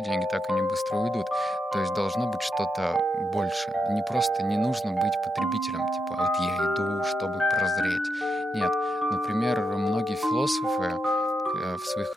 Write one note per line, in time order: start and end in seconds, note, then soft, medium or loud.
0.00 0.09 C5 medium
0.00 0.09 D#5 medium
0.00 0.52 G5 medium
0.00 0.08 A5 medium
0.08 0.45 C5 soft
0.08 0.46 D#5 soft
0.08 0.49 A5 medium
0.49 0.89 C5 medium
0.49 1.31 C6 loud
0.90 1.27 D5 soft
0.90 1.27 F#5 medium
1.31 1.67 D5 soft
1.31 1.68 F#5 soft
1.31 1.71 D6 medium
1.71 2.11 C5 medium
1.71 2.53 C6 medium
2.13 2.49 D5 soft
2.13 2.49 F#5 medium
2.52 2.89 D5 soft
2.52 2.89 F#5 medium
2.52 2.93 A5 medium
2.93 3.33 A#4 medium
2.93 3.33 G5 loud
3.34 3.70 D5 soft
3.34 3.70 G5 medium
3.74 4.11 D5 soft
3.74 4.15 F5 medium
3.74 4.11 G5 medium
4.15 4.55 A#4 medium
4.15 4.55 G5 medium
4.55 4.93 D5 soft
4.55 4.93 G5 medium
4.97 5.34 D5 soft
4.97 5.38 G5 medium
5.38 5.77 C4 medium
5.38 6.18 C6 loud
5.78 6.14 D#5 medium
5.78 6.15 G5 medium
6.19 6.55 D#5 medium
6.19 6.55 G5 medium
6.19 6.59 D#6 loud
6.59 6.98 G4 medium
6.59 7.39 F6 loud
6.99 7.36 D#5 medium
6.99 7.36 G5 medium
7.40 7.76 D#5 medium
7.40 7.76 G5 medium
7.40 7.80 G6 loud
7.80 8.19 D4 medium
7.80 8.61 F#6 loud
8.21 8.57 A4 medium
8.21 8.57 F#5 medium
8.61 8.97 A4 medium
8.61 8.97 F#5 medium
8.61 9.00 D6 loud
9.01 9.41 D4 medium
9.01 10.23 D6 loud
9.42 9.78 A4 medium
9.42 9.78 F#5 medium
9.82 10.19 A4 medium
9.82 10.19 F#5 medium
10.23 10.62 D#4 medium
10.23 11.04 C6 loud
10.64 11.00 C5 medium
10.64 11.01 G5 medium
11.04 11.41 C5 medium
11.04 11.42 G5 medium
11.04 11.45 D#6 loud
11.45 11.85 F#4 medium
11.45 12.13 D6 medium
11.86 12.13 C5 soft
11.86 12.13 D5 medium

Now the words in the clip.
деньги, так и не быстро уйдут. То есть должно быть что-то больше. Не просто не нужно быть потребителем, типа вот я иду, чтобы прозреть. Нет. Например, многие философы Э, в своих